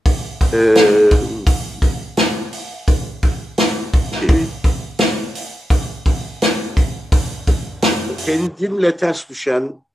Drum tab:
HH |o-o-o-o-o-o-o-o-|o-o-o-o-o-o-o-o-|o-o-o-o-o-o-o-o-|
SD |----o-------o---|----o--o----o---|----o-------o---|
BD |o-o---o-o-o-----|o-o---o-o-o-----|o-o---o-o-o-----|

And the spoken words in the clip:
Ee, e, kendimle ters düşen